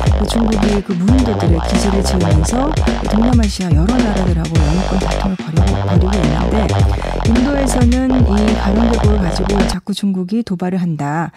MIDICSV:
0, 0, Header, 1, 3, 480
1, 0, Start_track
1, 0, Key_signature, -2, "minor"
1, 0, Tempo, 560748
1, 56, Time_signature, 4, 2, 24, 8
1, 8335, End_track
2, 0, Start_track
2, 0, Title_t, "Wobble bass"
2, 0, Program_c, 0, 39
2, 54, Note_on_c, 0, 31, 98
2, 421, Note_off_c, 0, 31, 0
2, 447, Note_on_c, 0, 31, 101
2, 663, Note_off_c, 0, 31, 0
2, 926, Note_on_c, 0, 43, 99
2, 1242, Note_off_c, 0, 43, 0
2, 1255, Note_on_c, 0, 34, 96
2, 1721, Note_off_c, 0, 34, 0
2, 1737, Note_on_c, 0, 36, 96
2, 1863, Note_off_c, 0, 36, 0
2, 1885, Note_on_c, 0, 43, 99
2, 2102, Note_off_c, 0, 43, 0
2, 2124, Note_on_c, 0, 29, 98
2, 2341, Note_off_c, 0, 29, 0
2, 2366, Note_on_c, 0, 31, 100
2, 2582, Note_off_c, 0, 31, 0
2, 2607, Note_on_c, 0, 31, 99
2, 2823, Note_off_c, 0, 31, 0
2, 3326, Note_on_c, 0, 31, 97
2, 3642, Note_off_c, 0, 31, 0
2, 3898, Note_on_c, 0, 31, 97
2, 4263, Note_off_c, 0, 31, 0
2, 4288, Note_on_c, 0, 31, 99
2, 4503, Note_off_c, 0, 31, 0
2, 4767, Note_on_c, 0, 43, 97
2, 5082, Note_off_c, 0, 43, 0
2, 5097, Note_on_c, 0, 34, 94
2, 5563, Note_off_c, 0, 34, 0
2, 5577, Note_on_c, 0, 36, 96
2, 5702, Note_off_c, 0, 36, 0
2, 5726, Note_on_c, 0, 43, 100
2, 5942, Note_off_c, 0, 43, 0
2, 5966, Note_on_c, 0, 29, 102
2, 6182, Note_off_c, 0, 29, 0
2, 6205, Note_on_c, 0, 31, 101
2, 6422, Note_off_c, 0, 31, 0
2, 6446, Note_on_c, 0, 31, 98
2, 6662, Note_off_c, 0, 31, 0
2, 6925, Note_on_c, 0, 31, 97
2, 7001, Note_off_c, 0, 31, 0
2, 7016, Note_on_c, 0, 34, 96
2, 7482, Note_off_c, 0, 34, 0
2, 7495, Note_on_c, 0, 34, 94
2, 7722, Note_off_c, 0, 34, 0
2, 7735, Note_on_c, 0, 31, 101
2, 8101, Note_off_c, 0, 31, 0
2, 8125, Note_on_c, 0, 31, 99
2, 8335, Note_off_c, 0, 31, 0
2, 8335, End_track
3, 0, Start_track
3, 0, Title_t, "Drums"
3, 55, Note_on_c, 9, 36, 115
3, 55, Note_on_c, 9, 42, 66
3, 140, Note_off_c, 9, 36, 0
3, 141, Note_off_c, 9, 42, 0
3, 446, Note_on_c, 9, 42, 50
3, 532, Note_off_c, 9, 42, 0
3, 535, Note_on_c, 9, 38, 116
3, 535, Note_on_c, 9, 42, 61
3, 586, Note_off_c, 9, 42, 0
3, 586, Note_on_c, 9, 42, 50
3, 615, Note_off_c, 9, 42, 0
3, 615, Note_on_c, 9, 42, 40
3, 621, Note_off_c, 9, 38, 0
3, 700, Note_off_c, 9, 42, 0
3, 775, Note_on_c, 9, 40, 40
3, 860, Note_off_c, 9, 40, 0
3, 923, Note_on_c, 9, 42, 52
3, 925, Note_on_c, 9, 36, 99
3, 1009, Note_off_c, 9, 42, 0
3, 1011, Note_off_c, 9, 36, 0
3, 1014, Note_on_c, 9, 42, 65
3, 1099, Note_off_c, 9, 42, 0
3, 1255, Note_on_c, 9, 36, 102
3, 1341, Note_off_c, 9, 36, 0
3, 1406, Note_on_c, 9, 42, 23
3, 1452, Note_off_c, 9, 42, 0
3, 1452, Note_on_c, 9, 42, 30
3, 1496, Note_off_c, 9, 42, 0
3, 1496, Note_on_c, 9, 38, 109
3, 1496, Note_on_c, 9, 42, 64
3, 1573, Note_off_c, 9, 42, 0
3, 1573, Note_on_c, 9, 42, 42
3, 1581, Note_off_c, 9, 38, 0
3, 1648, Note_on_c, 9, 40, 42
3, 1658, Note_off_c, 9, 42, 0
3, 1734, Note_off_c, 9, 40, 0
3, 1888, Note_on_c, 9, 42, 52
3, 1973, Note_off_c, 9, 42, 0
3, 1976, Note_on_c, 9, 36, 114
3, 1978, Note_on_c, 9, 42, 70
3, 2062, Note_off_c, 9, 36, 0
3, 2063, Note_off_c, 9, 42, 0
3, 2128, Note_on_c, 9, 42, 38
3, 2213, Note_off_c, 9, 42, 0
3, 2366, Note_on_c, 9, 36, 59
3, 2368, Note_on_c, 9, 42, 51
3, 2451, Note_off_c, 9, 36, 0
3, 2454, Note_off_c, 9, 42, 0
3, 2458, Note_on_c, 9, 38, 112
3, 2458, Note_on_c, 9, 42, 67
3, 2544, Note_off_c, 9, 38, 0
3, 2544, Note_off_c, 9, 42, 0
3, 2607, Note_on_c, 9, 42, 37
3, 2693, Note_off_c, 9, 42, 0
3, 2846, Note_on_c, 9, 36, 101
3, 2848, Note_on_c, 9, 42, 56
3, 2931, Note_off_c, 9, 36, 0
3, 2933, Note_off_c, 9, 42, 0
3, 2937, Note_on_c, 9, 42, 68
3, 3023, Note_off_c, 9, 42, 0
3, 3087, Note_on_c, 9, 42, 40
3, 3173, Note_off_c, 9, 42, 0
3, 3177, Note_on_c, 9, 36, 101
3, 3262, Note_off_c, 9, 36, 0
3, 3327, Note_on_c, 9, 38, 36
3, 3327, Note_on_c, 9, 42, 54
3, 3413, Note_off_c, 9, 38, 0
3, 3413, Note_off_c, 9, 42, 0
3, 3417, Note_on_c, 9, 38, 111
3, 3417, Note_on_c, 9, 42, 67
3, 3503, Note_off_c, 9, 38, 0
3, 3503, Note_off_c, 9, 42, 0
3, 3566, Note_on_c, 9, 42, 39
3, 3652, Note_off_c, 9, 42, 0
3, 3656, Note_on_c, 9, 40, 38
3, 3657, Note_on_c, 9, 36, 58
3, 3742, Note_off_c, 9, 40, 0
3, 3743, Note_off_c, 9, 36, 0
3, 3806, Note_on_c, 9, 42, 53
3, 3892, Note_off_c, 9, 42, 0
3, 3896, Note_on_c, 9, 42, 69
3, 3896, Note_on_c, 9, 49, 78
3, 3897, Note_on_c, 9, 36, 121
3, 3982, Note_off_c, 9, 42, 0
3, 3982, Note_off_c, 9, 49, 0
3, 3983, Note_off_c, 9, 36, 0
3, 4285, Note_on_c, 9, 42, 56
3, 4371, Note_off_c, 9, 42, 0
3, 4375, Note_on_c, 9, 42, 70
3, 4461, Note_off_c, 9, 42, 0
3, 4615, Note_on_c, 9, 40, 40
3, 4701, Note_off_c, 9, 40, 0
3, 4765, Note_on_c, 9, 42, 57
3, 4766, Note_on_c, 9, 36, 108
3, 4850, Note_off_c, 9, 42, 0
3, 4852, Note_off_c, 9, 36, 0
3, 4855, Note_on_c, 9, 42, 70
3, 4941, Note_off_c, 9, 42, 0
3, 5097, Note_on_c, 9, 36, 104
3, 5182, Note_off_c, 9, 36, 0
3, 5246, Note_on_c, 9, 42, 56
3, 5332, Note_off_c, 9, 42, 0
3, 5337, Note_on_c, 9, 38, 116
3, 5337, Note_on_c, 9, 42, 69
3, 5422, Note_off_c, 9, 38, 0
3, 5422, Note_off_c, 9, 42, 0
3, 5486, Note_on_c, 9, 40, 43
3, 5572, Note_off_c, 9, 40, 0
3, 5726, Note_on_c, 9, 42, 57
3, 5812, Note_off_c, 9, 42, 0
3, 5815, Note_on_c, 9, 42, 69
3, 5816, Note_on_c, 9, 36, 127
3, 5901, Note_off_c, 9, 36, 0
3, 5901, Note_off_c, 9, 42, 0
3, 6205, Note_on_c, 9, 36, 66
3, 6205, Note_on_c, 9, 42, 56
3, 6291, Note_off_c, 9, 36, 0
3, 6291, Note_off_c, 9, 42, 0
3, 6297, Note_on_c, 9, 38, 124
3, 6297, Note_on_c, 9, 42, 69
3, 6382, Note_off_c, 9, 38, 0
3, 6382, Note_off_c, 9, 42, 0
3, 6585, Note_on_c, 9, 40, 30
3, 6616, Note_off_c, 9, 40, 0
3, 6616, Note_on_c, 9, 40, 25
3, 6685, Note_on_c, 9, 36, 112
3, 6687, Note_off_c, 9, 40, 0
3, 6687, Note_on_c, 9, 40, 21
3, 6687, Note_on_c, 9, 42, 57
3, 6697, Note_off_c, 9, 40, 0
3, 6697, Note_on_c, 9, 40, 17
3, 6746, Note_off_c, 9, 40, 0
3, 6746, Note_on_c, 9, 40, 14
3, 6771, Note_off_c, 9, 36, 0
3, 6772, Note_off_c, 9, 42, 0
3, 6778, Note_on_c, 9, 42, 71
3, 6832, Note_off_c, 9, 40, 0
3, 6864, Note_off_c, 9, 42, 0
3, 7015, Note_on_c, 9, 36, 110
3, 7100, Note_off_c, 9, 36, 0
3, 7167, Note_on_c, 9, 42, 57
3, 7253, Note_off_c, 9, 42, 0
3, 7257, Note_on_c, 9, 38, 126
3, 7257, Note_on_c, 9, 42, 70
3, 7343, Note_off_c, 9, 38, 0
3, 7343, Note_off_c, 9, 42, 0
3, 7497, Note_on_c, 9, 40, 36
3, 7583, Note_off_c, 9, 40, 0
3, 7647, Note_on_c, 9, 42, 56
3, 7733, Note_off_c, 9, 42, 0
3, 7735, Note_on_c, 9, 36, 122
3, 7737, Note_on_c, 9, 42, 69
3, 7820, Note_off_c, 9, 36, 0
3, 7822, Note_off_c, 9, 42, 0
3, 8127, Note_on_c, 9, 42, 54
3, 8212, Note_off_c, 9, 42, 0
3, 8217, Note_on_c, 9, 38, 126
3, 8217, Note_on_c, 9, 42, 67
3, 8303, Note_off_c, 9, 38, 0
3, 8303, Note_off_c, 9, 42, 0
3, 8335, End_track
0, 0, End_of_file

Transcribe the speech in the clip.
그 중국이 그 무인도들의 기지를 지으면서 동남아시아 여러 나라들하고 영유권 다툼을 벌이고 벌이고 있는데 인도에서는 이 가랑 계곡을 가지고 자꾸 중국이 도발을 한다.